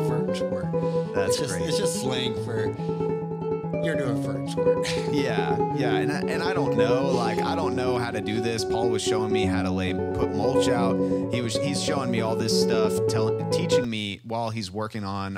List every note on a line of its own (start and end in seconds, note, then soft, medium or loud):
0.00 0.18 D#3 medium
0.08 0.19 A4 medium
0.17 0.58 F#3 soft
0.28 0.39 C5 medium
0.41 0.50 C5 medium
0.52 0.63 C5 medium
0.62 1.05 E3 soft
0.73 0.81 B4 medium
0.83 0.94 B4 medium
0.95 1.07 B4 medium
1.05 1.46 A3 soft
1.16 1.27 B4 medium
1.28 1.38 B4 medium
1.39 1.50 B4 medium
1.50 1.93 E3 soft
1.60 1.71 B4 soft
1.72 1.82 B4 medium
1.83 1.94 B4 medium
1.94 2.33 G#3 soft
2.06 2.15 A4 medium
2.16 2.25 A4 medium
2.26 2.37 A4 medium
2.36 2.78 A2 soft
2.47 2.56 A4 soft
2.57 2.65 A4 medium
2.66 2.78 A4 medium
2.78 3.20 E3 soft
2.89 2.99 A4 medium
3.00 3.08 A4 medium
3.09 3.21 A4 medium
3.21 3.62 E3 soft
3.31 3.40 A4 medium
3.41 3.50 A4 medium
3.51 3.62 A4 medium
3.63 4.00 E3 soft
3.73 3.82 D5 medium
3.83 3.93 D5 medium
3.94 4.04 D5 medium
4.04 4.44 C#3 soft
4.16 4.23 C#5 soft
4.24 4.34 C#5 medium
4.35 4.46 C#5 medium
4.46 4.85 E3 soft
4.57 4.65 B4 medium
4.66 4.76 B4 medium
4.77 4.88 B4 medium
4.87 5.28 E3 soft
4.97 5.06 A4 medium
5.07 5.17 A4 medium
5.18 5.29 A4 medium
5.29 5.67 E3 soft
5.37 5.49 G#4 medium
5.50 5.58 G#4 medium
5.60 5.71 G#4 medium
5.70 6.12 D3 medium
5.81 5.90 F#4 medium
5.91 6.01 F#4 medium
6.02 6.13 F#4 medium
6.13 6.52 F#3 soft
6.23 6.32 A4 medium
6.34 6.44 A4 medium
6.45 6.56 A4 medium
6.56 7.00 C#3 medium
6.66 6.77 B4 medium
6.78 6.88 B4 medium
6.89 7.01 B4 medium
7.02 7.46 F3 soft
7.13 7.23 G#4 medium
7.25 7.36 G#4 medium
7.37 7.50 G#4 medium
7.44 9.34 F#2 soft
7.62 7.74 F#4 medium
7.75 7.85 F#4 soft
7.86 7.99 F#4 medium
8.12 8.21 F#4 soft
8.22 8.34 F#4 medium
8.35 8.47 F#4 medium
8.59 8.69 F#4 soft
8.70 8.81 F#4 medium
8.83 8.94 F#4 medium
9.06 9.17 F#4 soft
9.19 9.29 F#4 medium
9.31 9.42 F#4 medium
9.42 11.19 F#2 medium
9.88 10.77 F#3 soft
9.99 10.10 A4 medium
10.11 10.21 A4 medium
10.22 10.33 A4 medium
10.33 11.23 C#3 soft
10.43 10.54 B4 medium
10.55 10.65 B4 medium
10.66 10.78 B4 medium
10.78 11.22 F#3 soft
10.90 10.99 B4 medium
11.00 11.10 B4 medium
11.11 11.22 B4 medium
11.22 12.93 A2 medium
11.33 11.42 C#5 medium
11.44 11.54 C#5 medium
11.55 11.66 C#5 medium
11.65 12.05 F#3 soft
11.75 11.86 C#5 medium
11.88 11.95 C#5 medium
11.97 12.09 C#5 medium
12.07 12.49 F#3 soft
12.18 12.26 A4 medium
12.28 12.38 A4 medium
12.40 12.52 A4 medium
12.50 12.96 F#3 soft
12.61 12.72 A4 medium
12.73 12.83 A4 medium
12.85 12.96 A4 medium
12.96 13.85 A2 medium
13.08 13.17 A4 medium
13.18 13.27 A4 medium
13.28 13.40 A4 medium
13.40 13.83 E3 medium
13.51 13.60 B4 medium
13.61 13.70 B4 medium
13.72 13.83 B4 medium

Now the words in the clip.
Furt and squirt. That's it's just, great. It's just slang for you're doing furt and squirt. Yeah, yeah, and I, and I don't know, like I don't know how to do this. Paul was showing me how to lay put mulch out. He was he's showing me all this stuff, telling teaching me while he's working on